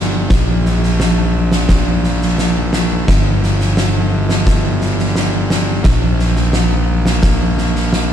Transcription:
0.00 0.27 G1 medium
0.30 3.04 A#1 medium
0.30 kick medium
0.30 snare medium
0.66 snare soft
0.83 snare soft
1.00 snare medium
1.52 snare medium
1.69 kick medium
1.69 snare medium
2.04 snare soft
2.22 snare soft
2.38 snare medium
2.73 snare medium
3.08 5.82 G1 medium
3.08 kick medium
3.08 snare medium
3.43 snare soft
3.60 snare soft
3.77 snare medium
4.29 snare medium
4.47 kick medium
4.47 snare medium
4.81 snare soft
4.99 snare soft
5.16 snare medium
5.50 snare medium
5.84 8.13 A#1 medium
5.84 kick medium
5.84 snare medium
6.19 snare soft
6.36 snare soft
6.53 snare medium
7.06 snare medium
7.23 kick medium
7.23 snare medium
7.58 snare soft
7.76 snare soft
7.93 snare medium

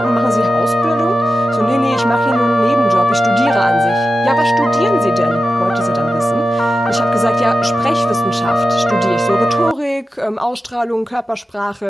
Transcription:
0.00 9.71 A#2 medium
0.00 9.71 A#3 medium
0.05 0.82 D#5 loud
0.82 0.89 D5 medium
0.89 0.97 D#5 medium
0.97 1.22 D5 medium
1.22 1.49 D#5 medium
1.49 1.53 F5 medium
1.53 1.60 D#5 medium
1.60 1.92 D5 medium
1.92 1.98 C5 medium
1.98 2.32 A#4 medium
2.32 3.12 D5 loud
2.32 2.36 F5 loud
3.12 3.47 F5 loud
3.47 3.89 G5 loud
3.47 3.50 A#5 loud
3.89 4.28 G#5 loud
4.28 4.62 A#5 loud
4.62 4.66 C6 loud
4.66 5.32 D#5 loud
5.32 5.43 D#5 medium
5.32 5.35 F5 medium
5.43 5.70 D5 medium
5.70 5.81 F5 medium
5.70 5.73 G5 medium
5.81 6.08 D#5 medium
6.08 6.12 F5 medium
6.12 6.20 D#5 medium
6.20 6.59 D5 medium
6.59 6.86 A#4 medium
6.86 6.97 F5 medium
6.86 6.90 G5 medium
6.97 7.62 D#5 loud
7.62 7.66 F5 medium
7.66 7.74 D#5 medium
7.74 8.05 D5 medium
8.05 8.13 D#5 medium
8.13 8.48 D5 medium
8.48 8.87 D#5 loud
8.48 8.52 F5 loud
8.87 8.91 F5 medium
8.91 9.29 C5 medium
9.29 9.48 D#5 loud
9.48 9.68 D5 medium
9.68 9.71 F5 medium

